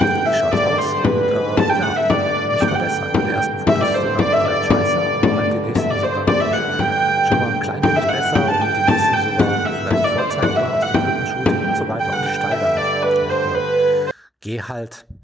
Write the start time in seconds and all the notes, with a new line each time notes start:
Already playing: G2 D3
0.00 G5, frame drum
0.26 E5, frame drum
0.52 D5, frame drum
0.78 C5
1.04 B4, frame drum
1.31 frame drum
1.57 A5, frame drum
1.70 G5
1.82 F#5
1.96 E5
2.10 D5, frame drum
2.36 frame drum
2.49 D5
2.61 G5, frame drum
2.68 F#5
2.75 G5
2.88 frame drum
3.14 frame drum
3.41 frame drum
3.67 G2 D3 E5, frame drum
3.81 D5
3.94 C5
4.19 D5, frame drum
4.33 E5
4.45 D5, frame drum
4.70 D5, frame drum
5.23 frame drum
5.49 frame drum
5.75 E5, frame drum
5.90 D5
6.03 C5
6.27 D5, frame drum
6.40 E5
6.53 F#5, frame drum
6.79 G5, frame drum
7.32 frame drum
7.58 frame drum
7.83 G2 D3 G5, frame drum
7.96 E5
8.09 F#5
8.35 G5, frame drum
8.48 A5
8.61 G5, frame drum
8.87 A5, frame drum
9.13 G5
9.39 F#5, frame drum
9.65 E5, frame drum
9.90 E5, frame drum
10.04 D5
10.18 C5
10.30 D5
10.43 F#5, frame drum
10.56 E5
10.68 frame drum
10.82 F#5
10.94 G5, frame drum
11.46 frame drum
11.72 frame drum
11.97 G2 D3 G5
12.12 F#5
12.25 G5
12.51 E5
12.77 D5
13.03 B4
13.29 C5
13.55 B4
14.07 C5